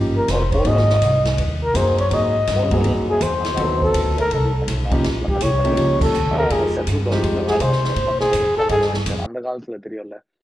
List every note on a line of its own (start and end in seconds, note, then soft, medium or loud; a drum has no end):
0.00 0.27 G1 medium
0.00 0.26 F3 medium
0.00 0.26 A#3 medium
0.00 0.26 C#4 medium
0.00 0.26 D#4 medium
0.00 0.26 G4 medium
0.17 0.33 A#4 medium
0.28 0.64 F1 medium
0.28 0.52 C5 medium
0.28 kick soft
0.28 snare soft
0.28 hi-hat pedal medium
0.28 ride medium
0.52 0.69 C#5 medium
0.52 kick medium
0.52 ride soft
0.65 1.01 G#1 medium
0.65 0.86 F#3 medium
0.65 0.87 A#3 medium
0.65 0.87 C4 medium
0.65 0.87 D#4 medium
0.65 0.87 G#4 medium
0.65 1.27 D#5 loud
0.65 kick soft
0.65 ride medium
0.77 snare soft
0.90 snare soft
1.02 1.37 C2 medium
1.02 kick soft
1.02 hi-hat pedal medium
1.02 ride medium
1.25 snare medium
1.25 ride soft
1.38 1.74 D#2 medium
1.38 kick soft
1.38 ride medium
1.64 1.78 A#4 medium
1.74 2.10 F#2 medium
1.74 1.96 F#3 medium
1.74 1.96 A#3 medium
1.74 1.96 C4 medium
1.74 1.97 D#4 medium
1.74 1.97 G#4 medium
1.74 1.99 C5 medium
1.74 kick soft
1.74 hi-hat pedal medium
1.74 ride medium
1.98 2.16 C#5 medium
1.98 ride soft
2.10 2.47 G#2 medium
2.10 2.32 F#3 medium
2.10 2.33 A#3 medium
2.10 2.33 C4 medium
2.10 2.33 D#4 medium
2.10 2.33 G#4 medium
2.10 2.73 D#5 medium
2.10 kick soft
2.10 ride medium
2.47 2.83 G2 medium
2.47 kick soft
2.47 snare soft
2.47 hi-hat pedal medium
2.47 ride medium
2.71 3.18 F#3 medium
2.71 3.19 A#3 medium
2.71 3.19 C4 medium
2.71 3.19 D#4 medium
2.71 3.19 G#4 medium
2.71 kick medium
2.71 ride soft
2.84 3.20 F#2 medium
2.84 kick soft
2.84 ride medium
3.10 3.24 G#4 medium
3.21 3.56 E2 medium
3.21 3.82 C5 medium
3.21 kick soft
3.21 hi-hat pedal medium
3.21 ride medium
3.45 snare soft
3.45 ride soft
3.57 3.93 D#2 medium
3.57 4.13 F#3 medium
3.57 4.13 B3 medium
3.57 4.14 C4 medium
3.57 4.14 D#4 medium
3.57 4.14 A4 medium
3.57 kick soft
3.57 ride medium
3.82 4.17 A4 medium
3.82 kick soft
3.94 4.30 D2 medium
3.94 kick soft
3.94 hi-hat pedal medium
3.94 ride medium
4.18 4.35 A#4 loud
4.18 ride soft
4.31 4.67 C2 medium
4.31 4.56 A4 medium
4.31 kick soft
4.31 ride medium
4.68 5.03 B1 medium
4.68 kick soft
4.68 hi-hat pedal medium
4.68 ride medium
4.91 5.02 F3 medium
4.91 5.03 A#3 medium
4.91 5.03 C#4 medium
4.91 5.03 D#4 medium
4.91 5.03 G4 medium
4.91 kick medium
4.91 ride soft
5.04 5.40 A#1 medium
5.04 kick soft
5.04 snare soft
5.04 ride medium
5.28 5.45 G4 medium
5.28 kick medium
5.41 5.76 C2 medium
5.41 6.01 C#5 loud
5.41 kick soft
5.41 hi-hat pedal medium
5.41 ride medium
5.64 6.11 F3 medium
5.64 6.11 A#3 medium
5.64 6.12 C#4 medium
5.64 6.12 D#4 medium
5.64 6.12 G4 medium
5.64 ride soft
5.77 6.13 C#2 medium
5.77 kick soft
5.77 ride medium
6.01 6.35 A4 medium
6.01 kick medium
6.01 crash medium
6.14 6.49 D#2 medium
6.14 hi-hat pedal medium
6.38 6.53 A#4 medium
6.50 6.86 F2 medium
6.50 6.72 F3 medium
6.50 6.72 G#3 medium
6.50 6.72 C4 soft
6.50 6.73 D#4 medium
6.50 6.73 G4 medium
6.50 6.75 G#4 medium
6.50 kick soft
6.50 ride medium
6.87 7.22 G2 medium
6.87 kick soft
6.87 hi-hat pedal medium
6.87 ride medium
7.11 7.58 F3 medium
7.11 7.58 G#3 medium
7.11 7.58 C4 medium
7.11 7.58 D#4 medium
7.11 7.59 G4 medium
7.11 snare soft
7.23 7.59 F2 medium
7.23 kick soft
7.23 ride medium
7.48 7.63 G#4 medium
7.48 snare soft
7.60 7.96 C3 medium
7.60 8.20 C5 medium
7.60 kick soft
7.60 hi-hat pedal medium
7.60 ride medium
7.72 snare soft
7.84 snare soft
7.96 8.32 A#2 medium
7.96 kick soft
7.96 ride medium
8.20 8.54 G#4 medium
8.20 snare soft
8.33 8.55 F2 medium
8.33 kick soft
8.33 hi-hat pedal medium
8.33 ride medium
8.57 8.69 A4 loud
8.57 muted upright bass stroke soft
8.69 9.05 G2 medium
8.69 8.85 G#4 medium
8.69 kick soft
8.69 ride medium
8.82 snare soft
8.94 snare soft
9.06 9.26 F2 medium
9.06 kick soft
9.06 hi-hat pedal medium
9.06 ride medium